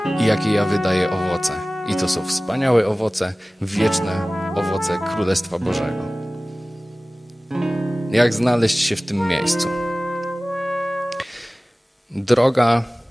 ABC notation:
X:1
M:4/4
L:1/16
Q:"Swing" 1/4=64
K:Ebdor
V:1 name="Muted trumpet"
G12 z4 | =A D _F _A =A F z8 z2 | z6 B2 c4 d4 |]
V:2 name="Hollow-body jazz guitar" clef=bass
[E,G,D]8 [G,D]8 | [G,,_F,=A,D]8 [=B,,^D,A,^C]8 | [D,F,E]8 [F,E]8 |]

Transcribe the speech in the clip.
i jakie ja wydaję owoce. I to są wspaniałe owoce, wieczne owoce Królestwa Bożego. Jak znaleźć się w tym miejscu? Droga